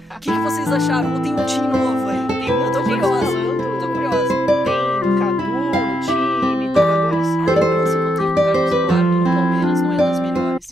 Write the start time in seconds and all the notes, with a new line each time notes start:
Already playing: E3 G#3 E4
0.28 A2 E4 A4
0.66 E3 D4
1.03 C4 E4
1.37 C4 D5
1.74 E4 C5
2.12 C4
2.29 A4
2.47 C3 E4 B4
2.85 A3
3.03 G4
3.21 E4 F4 A4
3.59 C4 E4
3.95 E4
4.12 B4
4.30 C4 C5
4.48 D5
4.66 C3 G4 C5
5.02 G3 F4
5.38 E4
5.73 C4 F5
6.08 E4 G4 E5
6.42 C4
6.75 E3 G4 D5
7.11 E4
7.48 G4 A4 C5
7.56 D5
7.61 C5
7.85 C4
8.19 G4
8.37 D5
8.54 C4 C5
8.71 B4
8.89 F3 F4 A4
9.25 C4 E4
9.62 D4 F4
9.98 C4 D5
10.35 F4 C5